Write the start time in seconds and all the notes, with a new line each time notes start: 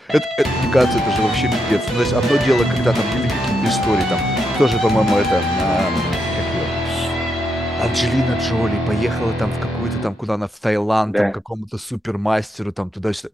0.10 E5
0.44 E1 E2 B2 E3 A5, kick, crash
0.62 E1 E2 B2, kick, crash
0.80 E1 E2 B2 G5, snare, crash
0.97 G1 G2 D3 G3, kick, crash
1.15 A#1 A#2 F3 A#3 F#5, kick, crash
1.34 E1 E2 B2, kick, crash
1.51 E1 E2 B2 E3 E5, snare, crash
1.70 crash
1.88 B4, kick, crash
2.05 E1 E2 B2, kick, crash
2.22 A1 A2 E3 A3, snare, crash
2.27 D5
2.41 G1 G2 D3 G3 E5, kick, crash
2.58 E1 E2 B2, kick, crash
2.64 E5
2.76 E1 E2 B2, kick, crash
2.92 A1 A2 E3 A3, snare, crash
2.97 E5
3.11 E1 E2 B2, kick, crash
3.29 C2 C3 G3 C4 A5, kick, crash
3.47 C2 C3 G3, kick, crash
3.65 C2 C3 G3 G5, snare, crash
3.83 D2 D3 A3 D4, kick, crash
4.01 F#2 F#3 C#4 F#4 F#5, kick, crash
4.18 C2 C3 G3, kick, crash
4.36 C2 C3 G3 C4 E5, snare, crash
4.54 F#5, crash
4.72 G5, kick, crash
4.89 C2 C3 G3, kick, crash
5.07 E2 E3 B3 E4, snare, crash
5.23 E2 E3 B3 E4, kick, crash
5.42 G5, crash
5.59 D2 D3 A3 D4, kick, crash
5.78 E2 E3 B3 E4 C6, snare
5.96 C2 C3 G3 C4, snare
6.12 E1 E2 B2 E3 E5, kick, crash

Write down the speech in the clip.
Это, это- мне кажется, это же вообще пипец. Ну, то есть одно дело, когда там были какие-то истории, там, кто же, по-моему, это, ам, как ее, Анджелина Джоли поехала там в какую-то там, куда она, в Таиланд, там, Да. какому-то супермастеру, там, туда-сюда.